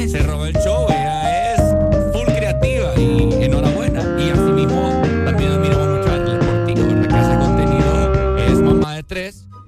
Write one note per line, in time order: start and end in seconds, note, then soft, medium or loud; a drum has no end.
0.00 0.17 D#2 medium
0.00 0.16 G4 medium
0.07 shaker soft
0.19 0.89 D2 loud
0.19 kick medium
0.19 closed hi-hat loud
0.19 shaker medium
0.42 shaker medium
0.54 0.91 D#5 medium
0.54 kick medium
0.54 closed hi-hat medium
0.54 shaker medium
0.77 high conga medium
0.77 shaker soft
0.89 1.55 E1 medium
0.89 1.25 G5 loud
0.89 snare loud
0.89 closed hi-hat medium
0.89 shaker medium
1.11 shaker soft
1.23 1.60 F5 loud
1.23 open hi-hat medium
1.23 low conga medium
1.23 shaker soft
1.46 shaker soft
1.57 2.24 F1 loud
1.57 2.07 G3 medium
1.57 2.08 G#3 medium
1.57 2.08 D#4 medium
1.57 1.94 D#5 loud
1.57 kick loud
1.57 closed hi-hat medium
1.57 shaker medium
1.81 high conga medium
1.81 shaker soft
1.92 2.29 D5 loud
1.92 kick medium
1.92 closed hi-hat medium
1.92 high conga soft
1.92 shaker soft
2.14 shaker soft
2.26 2.93 C2 loud
2.26 2.63 D#5 loud
2.26 snare loud
2.26 closed hi-hat medium
2.26 shaker medium
2.49 high conga medium
2.49 shaker soft
2.61 2.94 C5 medium
2.61 kick medium
2.61 closed hi-hat medium
2.61 low conga medium
2.61 shaker soft
2.83 shaker soft
2.95 3.62 A#1 loud
2.95 4.31 G#3 medium
2.95 4.31 C4 medium
2.95 4.31 D4 medium
2.95 3.32 A#4 loud
2.95 kick loud
2.95 closed hi-hat loud
2.95 high conga soft
2.95 shaker medium
3.17 kick medium
3.17 shaker medium
3.31 3.64 C5 medium
3.31 closed hi-hat medium
3.31 shaker soft
3.53 kick loud
3.53 high conga medium
3.53 shaker soft
3.65 4.31 D2 medium
3.65 3.98 D5 medium
3.65 snare loud
3.65 closed hi-hat medium
3.65 shaker medium
3.87 kick medium
3.87 shaker soft
3.96 4.04 E3 medium
3.96 closed hi-hat medium
3.96 low conga medium
3.96 shaker soft
4.03 4.36 F3 medium
4.23 shaker soft
4.34 5.00 D#2 medium
4.34 5.26 F3 medium
4.34 4.72 G3 loud
4.34 5.27 A#3 medium
4.34 5.28 D#4 medium
4.34 kick loud
4.34 closed hi-hat medium
4.38 5.28 G4 medium
4.69 5.07 C4 loud
4.69 closed hi-hat medium
4.91 closed hi-hat soft
5.03 5.69 F2 loud
5.03 5.36 A#3 medium
5.03 snare loud
5.03 closed hi-hat medium
5.35 5.41 G#3 medium
5.35 closed hi-hat medium
5.39 6.11 G3 loud
5.39 kick medium
5.72 6.38 G2 medium
5.72 kick medium
5.72 closed hi-hat loud
6.07 6.73 F3 medium
6.07 kick medium
6.07 closed hi-hat medium
6.41 7.07 A1 loud
6.41 snare loud
6.41 closed hi-hat medium
6.73 6.80 F3 medium
6.73 7.00 F3 medium
6.73 7.01 A#3 medium
6.73 7.02 D#4 medium
6.73 closed hi-hat medium
6.78 7.12 D#3 medium
6.78 7.02 F4 medium
7.09 7.76 A#1 loud
7.09 8.02 F3 medium
7.09 8.02 A#3 medium
7.09 8.03 D#4 medium
7.09 8.04 G#5 medium
7.09 kick loud
7.09 closed hi-hat medium
7.13 7.49 F3 medium
7.45 8.84 G3 loud
7.45 closed hi-hat medium
7.66 closed hi-hat soft
7.79 8.44 C2 medium
7.79 snare loud
7.79 closed hi-hat medium
8.14 kick medium
8.14 closed hi-hat medium
8.46 8.84 D#2 loud
8.46 8.84 F3 medium
8.46 8.84 A#3 medium
8.46 8.84 D#4 medium
8.46 8.57 F#4 medium
8.46 kick medium
8.46 closed hi-hat loud
8.57 8.84 G4 loud
8.70 kick medium